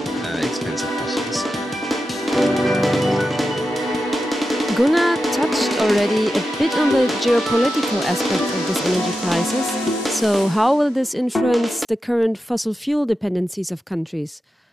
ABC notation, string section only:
X:1
M:4/4
L:1/16
Q:"Swing 16ths" 1/4=162
K:Em
V:1 name="String section"
[B,DEG]3 [B,DEG]12- [B,DEG] | [B,DEG]3 [B,DEG]12- [B,DEG] | [B,^DFA]3 [B,DFA]12- [B,DFA] | [B,^DFA]3 [B,DFA]12- [B,DFA] |
[B,DEG]3 [B,DEG]12- [B,DEG] | [B,DEG]3 [B,DEG]12- [B,DEG] | [A,CEF]3 [A,CEF]12- [A,CEF] | z16 |]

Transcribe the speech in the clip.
uh, expensive fossils Gunnar touched already a bit on the geopolitical aspects of this energy crisis. So, how will this influence the current fossil fuel dependencies of countries?